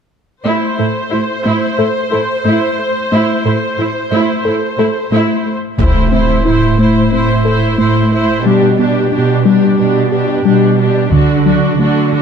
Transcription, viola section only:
0.45 0.76 E4 soft
0.45 5.55 C5 soft
0.78 0.86 E4 soft
1.11 1.19 E4 soft
1.45 1.76 E4 soft
1.78 1.86 E4 soft
2.12 2.20 E4 soft
2.45 2.76 E4 soft
3.12 3.43 E4 soft
3.46 3.54 E4 soft
3.80 3.88 E4 soft
4.12 4.43 E4 soft
4.46 4.54 E4 soft
4.80 4.88 E4 soft
5.12 5.43 E4 soft
5.79 6.11 E4 soft
5.79 6.11 C5 soft
6.12 6.45 E4 soft
6.12 6.45 C5 soft
6.46 6.78 E4 soft
6.46 6.78 C5 soft
6.79 7.11 E4 soft
6.79 7.11 C5 soft
7.12 7.45 E4 soft
7.12 7.45 C5 soft
7.46 7.78 E4 soft
7.46 7.77 C5 soft
7.79 8.10 E4 soft
7.79 8.10 C5 soft
8.11 8.45 E4 soft
8.11 8.45 C5 soft
8.45 8.77 D4 soft
8.45 8.77 G4 soft
8.79 9.11 D4 soft
8.79 9.11 G4 soft
9.12 9.44 D4 soft
9.12 9.44 G4 soft
9.45 9.78 D4 soft
9.45 9.78 G4 soft
9.79 10.10 D4 soft
9.79 10.11 G4 soft
10.11 10.44 D4 soft
10.11 10.44 G4 soft
10.45 10.78 D4 soft
10.45 10.78 G4 soft
10.79 11.11 D4 soft
10.79 11.12 G4 soft
11.12 11.45 D4 soft
11.12 11.45 F#4 soft
11.46 11.78 D4 soft
11.46 11.78 F#4 soft
11.79 12.11 D4 soft
11.79 12.11 F#4 soft
12.12 12.21 D4 soft
12.12 12.21 F#4 soft

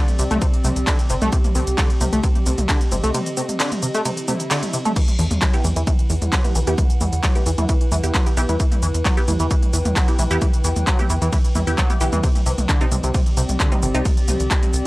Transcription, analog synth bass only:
0.19 0.28 C2 loud
0.31 0.39 C2 medium
0.64 0.73 C2 loud
0.76 0.85 C2 medium
1.10 1.19 G1 medium
1.22 1.30 C2 medium
1.55 1.64 C2 medium
1.67 1.75 C2 medium
2.01 2.10 C2 medium
2.13 2.21 C2 medium
2.46 2.55 C2 loud
2.58 2.66 C2 medium
2.92 3.01 G1 medium
3.04 3.12 C2 medium
5.19 5.28 E2 medium
5.31 5.39 E2 medium
5.64 5.73 E2 loud
5.76 5.85 E2 medium
6.10 6.19 E2 loud
6.22 6.30 E2 medium
6.55 6.64 B1 medium
6.67 6.75 E2 medium
7.01 7.10 E2 medium
7.13 7.21 E2 medium
7.46 7.55 E2 medium
7.58 7.66 E2 medium
7.92 8.01 E2 loud
8.04 8.12 E2 medium
8.37 8.46 B1 medium
8.49 8.57 E2 medium
8.83 8.92 E2 medium
8.95 9.03 E2 medium
9.28 9.37 E2 medium
9.40 9.48 E2 medium
9.74 9.83 E2 medium
9.85 9.94 E2 medium
10.19 10.28 B1 medium
10.31 10.39 E2 medium
10.64 10.73 E2 medium
10.76 10.85 E2 medium
11.10 11.19 E2 medium
11.22 11.30 E2 medium
11.55 11.64 E2 medium
11.67 11.75 E2 medium
12.01 12.10 B1 medium
12.13 12.21 E2 medium
12.46 12.55 C2 medium
12.58 12.66 C2 medium
12.92 13.01 C2 medium
13.04 13.12 C2 medium
13.37 13.46 C2 loud
13.49 13.57 C2 medium
13.83 13.92 G1 medium
13.94 14.03 C2 medium
14.28 14.37 C2 medium
14.40 14.48 C2 medium
14.73 14.82 C2 medium

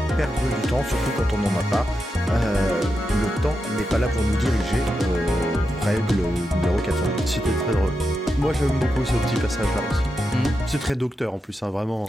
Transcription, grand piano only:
0.09 0.47 G#3 medium
0.09 0.48 C4 medium
0.09 0.48 C#4 medium
0.09 0.48 F4 loud
0.51 0.88 G#3 medium
0.51 0.88 C4 medium
0.51 0.88 C#4 medium
0.51 0.88 F4 medium
0.90 2.24 G#3 medium
0.90 2.24 C4 medium
0.90 2.24 C#4 medium
0.90 2.25 A#4 loud
2.27 2.65 G#3 medium
2.27 2.66 A#3 medium
2.27 2.66 C#4 medium
2.27 2.66 F4 loud
2.69 3.06 G#3 medium
2.69 3.06 A#3 medium
2.69 3.06 C#4 medium
2.69 3.06 F4 medium
3.08 4.42 G#3 medium
3.08 4.42 A#3 medium
3.08 4.43 G#4 loud
4.45 4.83 G#3 loud
4.45 4.84 C4 medium
4.45 4.84 C#4 medium
4.45 4.84 F4 loud
4.86 5.24 G#3 medium
4.86 5.24 C4 medium
4.86 5.24 C#4 medium
4.86 5.24 F4 medium
5.26 6.34 G#3 medium
5.26 6.35 C4 medium
5.26 6.35 C#4 medium
5.26 6.35 A#4 loud
6.63 7.01 F#3 medium
6.63 7.02 A#3 medium
6.63 7.02 C#4 medium
6.63 7.02 F4 loud
7.05 7.42 F#3 medium
7.05 7.42 A#3 medium
7.05 7.42 C#4 medium
7.05 7.42 F4 medium
7.44 8.78 F#3 medium
7.44 8.78 A#3 medium
7.44 8.79 C#4 medium
7.44 8.79 G#4 loud
8.81 9.20 G#3 medium
8.81 9.20 C4 medium
8.81 9.20 C#4 medium
8.81 9.20 F4 loud
9.23 9.60 G#3 medium
9.23 9.60 C4 medium
9.23 9.60 C#4 medium
9.23 9.61 F4 medium
9.62 10.90 G#3 medium
9.62 10.90 C4 medium
9.62 10.90 C#4 medium
9.62 10.90 A#4 medium

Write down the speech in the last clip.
perdre du temps, surtout quand on n'en a pas. Euh, le temps n'est pas là pour nous diriger. Euh, règle numéro 408. C'était très drôle. Moi, j'aime beaucoup ce petit passage-là aussi. Hmm. C'est très docteur en plus, hein, vraiment.